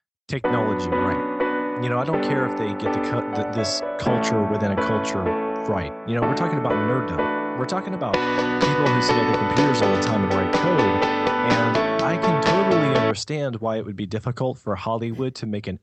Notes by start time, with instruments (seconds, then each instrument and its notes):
0.44 grand piano B1 B2 B3 D4 F#4 B4
0.92 grand piano B3 C#4 F#4 B4
0.98 grand piano D4
1.40 grand piano B3 D4 F#4 B4
2.13 grand piano G1 G2 B3 D4 G4 A4
2.85 grand piano B3 D4 G4 A4
3.33 grand piano D5 F#5
3.58 grand piano C#5 E5
3.82 grand piano B4 D5
4.06 grand piano A1 A2 A3 C#4 E4 A4
4.77 grand piano A3 C#4 E4 B4
5.26 grand piano A3 C#4 E4 A4
6.22 grand piano A1 A2 A3 D4 F#4 A4
6.70 grand piano A3 D4 F#4 B4
7.18 grand piano A3 D4 F#4 B4
8.13 picked electric bass B1, grand piano B2 B3 D4 F#4 B4, analog synth pad D3 F#3 B3 F#4, kick, crash
8.38 grand piano B3 D4 F#4 B4, closed hi-hat
8.62 grand piano B3 D4 F#4 B4, snare, clap, closed hi-hat
8.85 picked electric bass B1, grand piano B3 D4 F#4 B4, closed hi-hat
9.09 grand piano B3 D4 F#4 A4, kick, closed hi-hat
9.33 picked electric bass B1, grand piano B3 D4 F#4 B4, kick, closed hi-hat
9.58 grand piano B3 D4 F#4 B4, snare, clap, closed hi-hat
9.82 picked electric bass G1, grand piano G2 B3 D4 G4 A4, analog synth pad A3 B3 G4, closed hi-hat
9.95 closed hi-hat
10.07 kick, closed hi-hat
10.30 grand piano B3 D4 G4 A4, closed hi-hat
10.53 picked electric bass G1, grand piano B3 D4 G4 B4, snare, clap, closed hi-hat
10.78 grand piano B3 D4 G4 A4, closed hi-hat
11.02 picked electric bass G1, grand piano B3 D4 G4 A4, kick, closed hi-hat
11.26 grand piano B3 D4 G4 B4, kick, closed hi-hat
11.50 grand piano B3 D4 G4 B4, snare, clap, closed hi-hat
11.75 picked electric bass A1, grand piano A2 A3 C#4 E4 A4, analog synth pad C#3 E3 E4, kick, closed hi-hat
11.99 kick, closed hi-hat
12.23 grand piano A3 C#4 E4 A4, closed hi-hat
12.46 grand piano A3 C#4 E4 A4, snare, clap, closed hi-hat
12.71 picked electric bass A1, grand piano A3 C#4 E4 A4, closed hi-hat
12.95 grand piano A3 C#4 E4 A4, kick, closed hi-hat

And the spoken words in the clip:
technology right. You know, I don't care if they get the, cu- the this culture within a culture right. You know, we're talking about nerddom. We're talking about people who sit at their computers all the time and write code. And I can totally understand why it would be difficult for Hollywood to make an